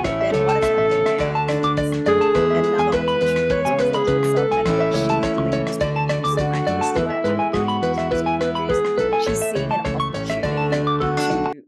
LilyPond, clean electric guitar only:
\new Staff \with { instrumentName = "Clean electric guitar" } { \time 4/4 \key e \mixolydian \tempo 4 = 104 cis''16 e''16 cis''16 a''16 e''16 e''16 cis''16 e''16 d''16 a''16 d''16 d'''16 d''16 r16 d''16 a''16 | b'16 e''16 r16 gis''16 b'16 b''16 b'16 r16 b'16 gis''16 b'16 b''16 b'16 r16 b'16 gis''16 | r16 e''16 cis''16 a''16 cis''16 r16 cis''16 r16 d''16 a''16 d''16 d'''16 d''16 r16 d''16 a''16 | b'16 e''16 b'16 gis''16 gis'16 b''16 b'16 e''16 b'16 gis''16 b'16 b''16 b'16 r16 b'16 gis''16 |
cis''16 e''16 cis''16 a''16 cis''16 cis'''16 cis''16 e''16 d''16 a''16 d''16 d'''16 a'16 r8. | }